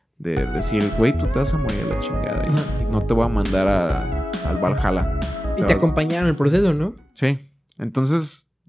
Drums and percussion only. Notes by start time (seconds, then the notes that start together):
0.37 kick
0.81 snare
1.25 kick
1.47 kick
1.69 snare
2.57 snare
2.79 kick
3.01 kick
3.24 kick
3.45 snare
3.90 kick
4.33 snare
4.78 kick
5.00 kick
5.22 snare
6.10 snare
6.54 kick
6.77 kick
6.98 high tom
7.09 mid tom
7.20 mid tom
7.31 floor tom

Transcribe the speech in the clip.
de decir, güey, tú te vas a morir a la chingada y, no te voy a mandar a, al Valhalla. Y te acompañaron en el proceso, ¿no? Sí. Entonces